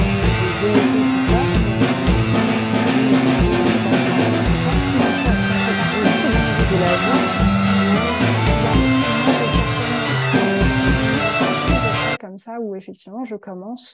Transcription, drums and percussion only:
0.23 kick loud
0.23 crash medium
0.75 snare loud
0.75 crash medium
1.28 kick loud
1.28 crash medium
1.55 kick loud
1.81 snare loud
1.81 crash medium
2.07 kick loud
2.33 snare medium
2.46 snare medium
2.73 snare medium
2.85 snare medium
3.11 snare medium
3.25 snare medium
3.39 kick loud
3.51 snare medium
3.64 snare loud
3.91 snare loud
4.04 snare medium
4.18 snare loud
4.31 snare loud
4.45 kick loud
4.45 crash medium
4.72 kick loud
4.72 crash medium
4.99 snare loud
4.99 crash medium
5.26 kick loud
5.26 crash medium
5.53 crash medium
5.80 crash medium
6.05 snare loud
6.05 crash medium
6.33 kick loud
6.33 crash medium
6.59 kick loud
6.59 crash medium
6.88 crash medium
7.13 snare loud
7.13 crash medium
7.40 kick loud
7.40 crash medium
7.66 crash medium
7.94 crash medium
8.20 snare loud
8.20 crash medium
8.47 kick loud
8.47 crash medium
8.74 kick loud
8.74 crash medium
9.00 crash medium
9.27 snare loud
9.27 crash medium
9.54 kick loud
9.54 crash medium
9.81 crash medium
10.08 crash medium
10.33 snare loud
10.33 crash medium
10.61 kick loud
10.61 crash medium
10.87 kick loud
10.87 crash medium
11.13 crash medium
11.40 snare loud
11.40 crash medium
11.67 kick loud
11.67 crash medium
11.96 crash medium

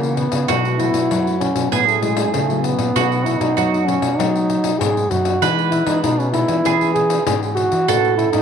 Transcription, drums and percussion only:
0.03 pandeiro soft
0.17 pandeiro medium
0.32 pandeiro medium
0.49 pandeiro medium
0.65 pandeiro soft
0.79 pandeiro soft
0.94 pandeiro medium
1.11 pandeiro medium
1.27 pandeiro soft
1.41 pandeiro medium
1.56 pandeiro medium
1.73 pandeiro medium
1.88 pandeiro soft
2.02 pandeiro soft
2.17 pandeiro medium
2.34 pandeiro medium
2.50 pandeiro soft
2.64 pandeiro medium
2.79 pandeiro medium
2.96 pandeiro medium
3.12 pandeiro soft
3.26 pandeiro soft
3.41 pandeiro medium
3.58 pandeiro medium
3.74 pandeiro soft
3.88 pandeiro medium
4.02 pandeiro medium
4.20 pandeiro medium
4.36 pandeiro soft
4.50 pandeiro medium
4.64 pandeiro medium
4.81 pandeiro medium
4.97 pandeiro soft
5.11 pandeiro medium
5.25 pandeiro medium
5.42 pandeiro medium
5.58 pandeiro soft
5.72 pandeiro medium
5.86 pandeiro medium
6.04 pandeiro medium
6.20 pandeiro soft
6.34 pandeiro medium
6.48 pandeiro medium
6.65 pandeiro medium
6.81 pandeiro soft
6.96 pandeiro medium
7.10 pandeiro medium
7.27 pandeiro medium
7.43 pandeiro soft
7.57 pandeiro medium
7.72 pandeiro medium
7.88 pandeiro medium
8.05 pandeiro soft
8.19 pandeiro medium
8.33 pandeiro medium

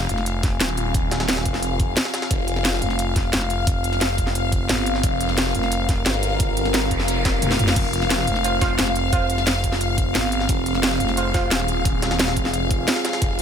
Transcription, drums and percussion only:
0.01 snare medium
0.09 closed hi-hat medium
0.18 snare soft
0.26 closed hi-hat medium
0.43 kick loud
0.43 snare soft
0.43 closed hi-hat medium
0.60 snare loud
0.60 closed hi-hat medium
0.69 snare soft
0.77 closed hi-hat medium
0.94 kick loud
0.94 closed hi-hat medium
1.11 snare loud
1.11 closed hi-hat medium
1.20 snare loud
1.20 snare soft
1.20 closed hi-hat medium
1.28 snare loud
1.28 closed hi-hat medium
1.37 snare loud
1.37 closed hi-hat medium
1.45 kick medium
1.45 closed hi-hat medium
1.54 snare soft
1.63 closed hi-hat medium
1.80 kick loud
1.80 closed hi-hat medium
1.97 snare loud
1.97 closed hi-hat medium
2.05 snare loud
2.05 closed hi-hat medium
2.14 snare loud
2.14 closed hi-hat medium
2.22 snare loud
2.22 closed hi-hat medium
2.31 kick loud
2.31 closed hi-hat medium
2.48 closed hi-hat medium
2.56 snare soft
2.65 snare loud
2.65 closed hi-hat medium
2.73 snare medium
2.82 closed hi-hat medium
2.90 snare soft
2.99 closed hi-hat medium
3.16 kick loud
3.16 snare soft
3.16 closed hi-hat medium
3.33 snare loud
3.33 closed hi-hat medium
3.42 snare soft
3.50 closed hi-hat medium
3.67 kick loud
3.67 closed hi-hat medium
3.84 closed hi-hat medium
3.93 snare soft
3.93 closed hi-hat soft
4.01 snare loud
4.01 closed hi-hat medium
4.18 kick medium
4.18 closed hi-hat medium
4.27 snare soft
4.35 closed hi-hat medium
4.52 kick loud
4.52 closed hi-hat medium
4.69 snare loud
4.69 closed hi-hat medium
4.78 closed hi-hat soft
4.86 closed hi-hat medium
4.95 snare medium
5.03 kick loud
5.03 closed hi-hat loud
5.03 closed hi-hat medium
5.20 closed hi-hat medium
5.29 snare soft
5.38 snare loud
5.38 closed hi-hat medium
5.38 closed hi-hat loud
5.46 snare medium
5.55 closed hi-hat medium
5.63 snare soft
5.72 closed hi-hat medium
5.72 closed hi-hat loud
5.89 kick loud
5.89 snare soft
5.89 closed hi-hat medium
6.06 snare loud
6.06 closed hi-hat medium
6.14 snare soft
6.23 closed hi-hat medium
6.40 kick loud
6.40 closed hi-hat medium
6.40 closed hi-hat loud
6.57 closed hi-hat medium
6.65 snare soft
6.65 closed hi-hat soft
6.74 snare loud
6.74 closed hi-hat medium
6.74 closed hi-hat loud
6.91 kick medium
6.91 closed hi-hat medium
7.00 snare soft
7.08 closed hi-hat medium
7.08 closed hi-hat loud
7.25 kick loud
7.25 snare loud
7.25 snare medium
7.25 closed hi-hat medium
7.42 closed hi-hat medium
7.42 closed hi-hat loud
7.42 mid tom medium
7.51 snare medium
7.59 closed hi-hat medium
7.59 mid tom medium
7.68 snare medium
7.68 closed hi-hat medium
7.76 kick loud
7.76 closed hi-hat medium
7.76 closed hi-hat loud
7.76 crash medium
7.93 closed hi-hat medium
8.02 snare soft
8.10 snare loud
8.10 closed hi-hat medium
8.10 closed hi-hat loud
8.19 snare medium
8.27 closed hi-hat medium
8.36 snare soft
8.44 closed hi-hat medium
8.44 closed hi-hat loud
8.61 kick loud
8.61 snare soft
8.61 closed hi-hat medium
8.78 snare loud
8.78 closed hi-hat medium
8.78 closed hi-hat loud
8.87 snare soft
8.95 closed hi-hat medium
9.13 kick loud
9.13 closed hi-hat medium
9.30 closed hi-hat medium
9.38 snare soft
9.38 closed hi-hat soft
9.47 snare loud
9.47 closed hi-hat medium
9.64 kick medium
9.64 closed hi-hat medium
9.72 snare soft
9.81 closed hi-hat medium
9.98 kick loud
9.98 closed hi-hat medium
10.15 snare loud
10.15 closed hi-hat medium
10.23 closed hi-hat soft
10.32 closed hi-hat medium
10.40 snare medium
10.49 kick loud
10.49 closed hi-hat medium
10.66 closed hi-hat medium
10.75 snare soft
10.83 snare loud
10.83 closed hi-hat medium
10.92 snare medium
11.00 closed hi-hat medium
11.09 snare soft
11.17 closed hi-hat medium
11.34 kick loud
11.34 snare soft
11.34 closed hi-hat medium
11.51 snare loud
11.51 closed hi-hat medium
11.60 snare soft
11.68 closed hi-hat medium
11.85 kick loud
11.85 closed hi-hat medium
12.02 snare loud
12.02 closed hi-hat medium
12.11 snare loud
12.11 snare soft
12.11 closed hi-hat medium
12.19 snare loud
12.19 closed hi-hat medium
12.28 snare loud
12.28 closed hi-hat medium
12.36 kick medium
12.36 closed hi-hat medium
12.45 snare soft
12.54 closed hi-hat medium
12.71 kick loud
12.71 closed hi-hat medium
12.88 snare loud
12.88 closed hi-hat medium
12.96 snare loud
12.96 closed hi-hat medium
13.05 snare loud
13.05 closed hi-hat medium
13.13 snare loud
13.13 closed hi-hat medium
13.22 kick loud
13.22 closed hi-hat medium

